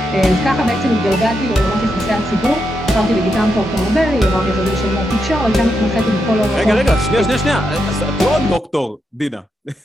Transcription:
0.00 0.18 D2 loud
0.00 0.23 D3 medium
0.00 1.54 F#3 medium
0.00 0.23 A3 medium
0.00 0.24 D4 medium
0.00 1.54 D4 medium
0.00 1.54 C5 medium
0.00 0.23 F#5 loud
0.00 0.66 D6 medium
0.23 0.62 D2 loud
0.23 0.67 D3 loud
0.23 0.68 A3 loud
0.23 0.68 D4 loud
0.23 1.15 F#5 loud
0.23 kick medium
0.23 snare loud
0.23 ride loud
0.67 1.06 F#2 medium
0.67 1.53 D3 medium
0.67 1.54 A3 medium
0.67 1.54 D4 loud
0.67 1.56 D6 medium
0.67 ride medium
1.11 1.50 D2 medium
1.11 1.54 A5 loud
1.11 ride medium
1.56 1.95 E1 loud
1.56 1.99 E2 loud
1.56 2.00 B2 loud
1.56 2.01 E3 loud
1.56 4.19 G3 medium
1.56 4.19 E4 medium
1.56 4.19 D5 medium
1.56 2.48 D5 loud
1.56 2.45 E6 loud
1.56 kick loud
1.56 ride loud
2.00 2.39 E1 medium
2.00 2.43 E2 medium
2.00 2.44 B2 medium
2.00 2.46 E3 loud
2.00 ride medium
2.44 2.83 E1 loud
2.44 2.87 E2 medium
2.44 2.88 B2 medium
2.44 2.89 E3 medium
2.44 2.86 F#5 loud
2.44 3.32 D6 medium
2.44 ride medium
2.88 3.27 E1 loud
2.88 3.32 E2 loud
2.88 3.33 B2 loud
2.88 3.34 E3 loud
2.88 3.85 E5 loud
2.88 kick medium
2.88 snare loud
2.88 ride loud
3.32 3.71 E1 medium
3.32 4.19 E2 medium
3.32 4.19 B2 medium
3.32 4.20 E3 medium
3.32 4.22 D6 medium
3.32 ride medium
3.77 4.16 B1 medium
3.77 ride loud
4.21 4.60 C2 loud
4.21 4.65 C3 loud
4.21 6.85 E3 medium
4.21 4.67 G3 loud
4.21 6.85 C4 medium
4.21 4.67 C4 loud
4.21 8.59 G4 medium
4.21 5.54 B4 loud
4.21 5.10 E6 loud
4.21 kick loud
4.21 ride loud
4.65 5.04 C2 loud
4.65 5.09 C3 medium
4.65 5.11 G3 medium
4.65 5.11 C4 loud
4.65 ride medium
5.10 5.49 C2 loud
5.10 5.53 C3 medium
5.10 5.55 G3 medium
5.10 5.55 C4 medium
5.10 5.98 D6 medium
5.10 ride medium
5.54 5.93 C2 medium
5.54 5.98 C3 loud
5.54 5.99 G3 loud
5.54 6.00 C4 loud
5.54 6.83 C5 medium
5.54 kick medium
5.54 snare loud
5.54 ride loud
5.99 6.38 E2 medium
5.99 6.85 C3 medium
5.99 6.86 G3 loud
5.99 6.86 C4 medium
5.99 6.88 D6 medium
5.99 ride medium
6.43 6.82 C2 medium
6.43 ride medium
6.87 7.26 G1 loud
6.87 7.31 G2 medium
6.87 7.31 D3 loud
6.87 8.59 G3 medium
6.87 7.32 G3 loud
6.87 8.59 D4 medium
6.87 8.21 G5 loud
6.87 7.76 E6 loud
6.87 kick loud
6.87 ride loud
7.32 7.71 G1 loud
7.32 7.75 G2 medium
7.32 7.76 D3 loud
7.32 7.77 G3 medium
7.32 ride medium
7.76 8.15 G1 loud
7.76 8.19 G2 medium
7.76 8.20 D3 medium
7.76 8.20 G3 medium
7.76 8.59 D6 medium
7.76 ride medium
8.20 8.59 G1 loud
8.20 8.59 G2 medium
8.20 8.59 D3 loud
8.20 8.59 G3 loud
8.20 8.59 F#5 loud
8.20 snare loud
8.20 ride loud

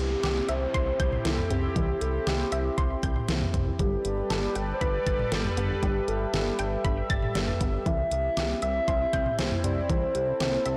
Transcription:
0.00 0.16 C2 medium
0.00 3.75 C4 medium
0.00 3.75 E4 medium
0.00 0.50 G4 loud
0.00 3.75 G4 medium
0.00 downlifter medium
0.23 0.41 C2 medium
0.23 0.36 G4 medium
0.23 snare loud
0.23 closed hi-hat medium
0.49 0.67 C2 medium
0.49 0.74 C5 loud
0.49 0.62 E5 medium
0.49 closed hi-hat medium
0.74 0.92 C2 loud
0.74 1.27 C5 loud
0.74 0.87 C6 medium
0.74 kick loud
0.74 closed hi-hat medium
1.00 1.18 C2 loud
1.00 1.13 G6 medium
1.00 kick loud
1.00 closed hi-hat medium
1.12 mid tom medium
1.25 1.43 C2 loud
1.25 1.38 E3 medium
1.25 1.52 A4 loud
1.25 snare loud
1.25 closed hi-hat medium
1.38 mid tom medium
1.50 1.68 C2 medium
1.50 1.63 C4 medium
1.50 1.75 G4 medium
1.50 closed hi-hat medium
1.50 mid tom loud
1.76 1.94 C2 loud
1.76 1.89 E3 medium
1.76 2.00 G4 loud
1.76 kick loud
1.76 closed hi-hat medium
2.01 2.19 C2 loud
2.01 2.28 A4 medium
2.01 closed hi-hat medium
2.27 2.45 C2 loud
2.27 3.03 G4 medium
2.27 2.40 G4 medium
2.27 snare loud
2.27 closed hi-hat medium
2.52 2.70 C2 loud
2.52 2.65 E5 medium
2.52 closed hi-hat medium
2.78 2.96 C2 loud
2.78 2.91 C6 medium
2.78 kick loud
2.78 closed hi-hat medium
3.03 3.21 C2 medium
3.03 3.16 G6 medium
3.03 kick medium
3.03 closed hi-hat medium
3.16 mid tom medium
3.28 3.46 C2 loud
3.28 3.41 E3 medium
3.28 snare loud
3.28 closed hi-hat medium
3.41 mid tom medium
3.54 3.72 C2 loud
3.54 3.67 C4 medium
3.54 kick medium
3.54 closed hi-hat medium
3.54 mid tom loud
3.79 3.97 G1 loud
3.79 7.82 G3 medium
3.79 3.92 G3 medium
3.79 4.57 G4 loud
3.79 9.86 G4 medium
3.79 7.82 A4 medium
3.79 7.82 B4 medium
3.79 5.81 D5 medium
3.79 kick loud
3.79 closed hi-hat medium
4.05 4.23 G1 medium
4.05 closed hi-hat medium
4.30 4.48 G1 loud
4.30 4.43 A4 medium
4.30 snare loud
4.30 closed hi-hat medium
4.55 4.73 G1 medium
4.55 4.74 B4 loud
4.55 4.68 G5 medium
4.55 closed hi-hat medium
4.74 4.83 C5 medium
4.81 4.99 G1 loud
4.81 5.31 B4 loud
4.81 4.94 B5 medium
4.81 kick loud
4.81 closed hi-hat medium
5.06 5.24 G1 medium
5.06 5.19 A6 medium
5.06 kick loud
5.06 closed hi-hat medium
5.19 mid tom medium
5.32 5.50 G1 loud
5.32 5.45 G3 medium
5.32 5.43 A4 loud
5.32 snare loud
5.32 closed hi-hat medium
5.45 mid tom medium
5.57 5.75 G1 loud
5.57 5.70 B3 medium
5.57 5.81 G4 medium
5.57 closed hi-hat medium
5.57 mid tom loud
5.83 6.01 G1 loud
5.83 5.96 G3 medium
5.83 6.10 G4 loud
5.83 7.84 E5 medium
5.83 kick loud
5.83 closed hi-hat medium
6.08 6.26 G1 loud
6.08 6.33 A4 medium
6.08 closed hi-hat medium
6.34 6.51 G1 loud
6.34 7.06 G4 medium
6.34 6.46 A4 medium
6.34 snare loud
6.34 closed hi-hat medium
6.59 6.77 G1 medium
6.59 6.72 G5 medium
6.59 closed hi-hat medium
6.84 7.02 G1 loud
6.84 6.97 B5 medium
6.84 kick loud
6.84 closed hi-hat medium
7.10 7.28 G1 loud
7.10 7.23 A6 medium
7.10 kick loud
7.10 closed hi-hat medium
7.23 mid tom medium
7.35 7.53 G1 loud
7.35 7.48 G3 medium
7.35 snare loud
7.35 closed hi-hat medium
7.48 mid tom medium
7.61 7.79 G1 loud
7.61 7.74 B3 medium
7.61 kick medium
7.61 closed hi-hat medium
7.86 8.04 C2 loud
7.86 7.99 E3 medium
7.86 10.77 C4 medium
7.86 10.77 E4 medium
7.86 8.58 E5 loud
7.86 kick loud
7.86 closed hi-hat medium
8.11 8.29 C2 medium
8.11 closed hi-hat medium
8.37 8.55 C2 medium
8.37 8.50 G4 medium
8.37 snare loud
8.37 closed hi-hat medium
8.62 8.80 C2 medium
8.62 9.35 E5 loud
8.62 8.75 E5 medium
8.62 closed hi-hat medium
8.88 9.06 C2 loud
8.88 9.01 C6 medium
8.88 kick loud
8.88 closed hi-hat medium
9.13 9.31 C2 medium
9.13 9.26 G6 medium
9.13 kick medium
9.13 closed hi-hat medium
9.26 mid tom medium
9.39 9.56 C2 loud
9.39 9.51 E3 medium
9.39 9.66 C5 medium
9.39 snare loud
9.39 closed hi-hat medium
9.52 mid tom medium
9.64 9.82 C2 loud
9.64 9.77 C4 medium
9.64 9.91 D5 medium
9.64 closed hi-hat medium
9.64 mid tom loud
9.90 10.07 C2 loud
9.90 10.02 E3 medium
9.90 10.77 A4 medium
9.90 10.40 C5 loud
9.90 kick loud
9.90 closed hi-hat medium
10.15 10.33 C2 loud
10.15 closed hi-hat medium
10.40 10.58 C2 loud
10.40 10.53 G4 medium
10.40 10.77 C5 medium
10.40 snare loud
10.40 closed hi-hat medium
10.66 10.77 C2 medium
10.66 10.77 E5 medium
10.66 closed hi-hat medium

